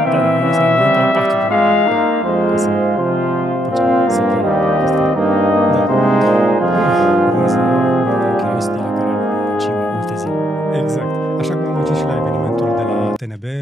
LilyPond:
<<
  \new Staff \with { instrumentName = "Trumpet" } { \time 3/4 \key f \minor \tempo 4 = 82 e''2 f''4 | c''4 c''4 f''4 | ees''4 ees''4 c''4 | \key ees \mixolydian aes'4 aes'4. r8 |
aes'2 bes'4 | c''8 g'8 bes'8 c''8 f'4 | }
  \new Staff \with { instrumentName = "Flugelhorn" } { \time 3/4 \key f \minor c'8 des'8 c'8 g'8 f'8 ees'8 | f'4 f'4 f'4 | g'4 ees'4 ees'4 | \key ees \mixolydian f'4 c'4 g'8 f'8 |
ees'4. r8 ees'4 | c'2 des'4 | }
  \new Staff \with { instrumentName = "Trombone" } { \clef bass \time 3/4 \key f \minor e8 e8 g8 g8 aes8 bes8 | aes4 f4 c'8 bes8 | g8 c'8 bes8 bes8 aes4 | \key ees \mixolydian f4 f4 g8 r8 |
c'8 bes8 aes8 f8 g8 g8 | r2. | }
  \new Staff \with { instrumentName = "Euphonium" } { \clef bass \time 3/4 \key f \minor r2. | f,8 aes,8 c4 bes,8 g,8 | ees,4 g,4 c8 bes,8 | \key ees \mixolydian f,8 g,8 aes,8 c8 bes,8 aes,8 |
aes,4. r8 ees4 | ees4 ees,4 bes,8 aes,8 | }
>>